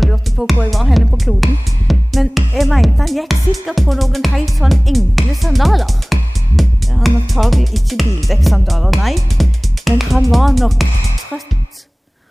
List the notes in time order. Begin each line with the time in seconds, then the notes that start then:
0.03 kick
0.26 E1, open hi-hat
0.50 finger snap, kick
0.73 E1, open hi-hat
0.87 E2
0.96 kick
1.10 E1
1.20 E1, open hi-hat
1.34 E1
1.43 finger snap, kick
1.67 E1, open hi-hat
1.80 E1
1.90 kick
2.14 E1, open hi-hat
2.37 finger snap, kick
2.60 E1, open hi-hat
2.74 E2
2.84 kick
2.98 E1
3.07 open hi-hat
3.31 finger snap, kick
3.44 E1
3.54 open hi-hat
3.78 kick, closed hi-hat
3.91 closed hi-hat
4.01 E1, open hi-hat
4.15 closed hi-hat
4.24 finger snap, kick, closed hi-hat
4.48 E1, open hi-hat
4.62 E2
4.71 kick, closed hi-hat
4.85 E1
4.95 E1, open hi-hat
5.08 E1
5.18 finger snap, kick, closed hi-hat
5.42 E1, open hi-hat
5.55 E1, closed hi-hat
5.65 kick, closed hi-hat
5.79 closed hi-hat
5.89 E1, open hi-hat
6.02 closed hi-hat
6.12 finger snap, kick, closed hi-hat
6.35 E1, open hi-hat
6.49 E2
6.59 kick, closed hi-hat
6.73 E1
6.82 E1, open hi-hat
6.96 E1
7.06 finger snap, kick, closed hi-hat
7.29 E1, open hi-hat
7.43 E1, closed hi-hat
7.53 kick, closed hi-hat
7.66 closed hi-hat
7.76 E1, open hi-hat
7.90 closed hi-hat
8.00 finger snap, kick, closed hi-hat
8.23 E1, open hi-hat
8.37 E2
8.46 kick, closed hi-hat
8.60 E1
8.70 E1, open hi-hat
8.84 E1
8.93 finger snap, kick, closed hi-hat
9.17 E1, open hi-hat
9.30 E1, closed hi-hat
9.40 kick, closed hi-hat
9.54 closed hi-hat
9.64 E1, open hi-hat
9.77 closed hi-hat
9.87 finger snap, kick, closed hi-hat
10.01 finger snap, closed hi-hat
10.10 E1, kick, open hi-hat
10.24 E2, open hi-hat
10.34 kick, closed hi-hat
10.48 E1, closed hi-hat
10.57 E1, open hi-hat
10.71 E1, open hi-hat
10.81 finger snap, kick, closed hi-hat
10.94 E1, closed hi-hat
11.04 E1, open hi-hat
11.18 closed hi-hat
11.51 E1, open hi-hat